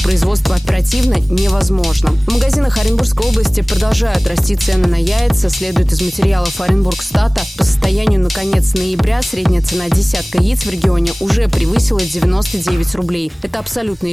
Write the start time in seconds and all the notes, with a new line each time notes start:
0.00 G1
0.11 G1, closed hi-hat
0.22 kick, closed hi-hat
0.45 G1, kick, open hi-hat
0.57 G1, closed hi-hat
0.68 kick, closed hi-hat
0.92 G1, open hi-hat
1.03 G1, closed hi-hat
1.15 kick, closed hi-hat
1.38 G1, open hi-hat
1.49 G1, closed hi-hat
1.61 kick, closed hi-hat
1.84 G1, open hi-hat
1.95 G1, closed hi-hat
2.07 kick, closed hi-hat
2.30 G1, open hi-hat
2.42 G1, closed hi-hat
2.53 kick, closed hi-hat
2.76 G1, open hi-hat
2.88 G1, closed hi-hat
2.99 kick, closed hi-hat
3.22 G1, open hi-hat
3.34 G1, closed hi-hat
3.45 kick, closed hi-hat
3.68 G1, open hi-hat
3.80 G1, closed hi-hat
3.92 kick, closed hi-hat
4.15 G1, kick, open hi-hat
4.26 G1, closed hi-hat
4.38 kick, closed hi-hat
4.61 G1, open hi-hat
4.72 G1, closed hi-hat
4.84 kick, closed hi-hat
5.07 G1, open hi-hat
5.19 G1, closed hi-hat
5.30 kick
5.53 open hi-hat
5.76 kick
5.99 open hi-hat
6.22 kick
6.45 open hi-hat
6.69 kick
6.92 open hi-hat
7.15 kick
7.38 open hi-hat
7.61 kick
7.84 kick, open hi-hat
8.07 kick
8.30 open hi-hat
8.53 kick
8.76 open hi-hat
8.99 kick
9.22 open hi-hat
9.45 kick
9.68 open hi-hat
9.92 kick
10.15 open hi-hat
10.38 kick
10.61 open hi-hat
10.84 kick
11.07 open hi-hat
11.30 kick
11.53 kick, open hi-hat
11.76 kick
11.99 open hi-hat
12.22 kick
12.45 open hi-hat
12.69 kick, snare, clap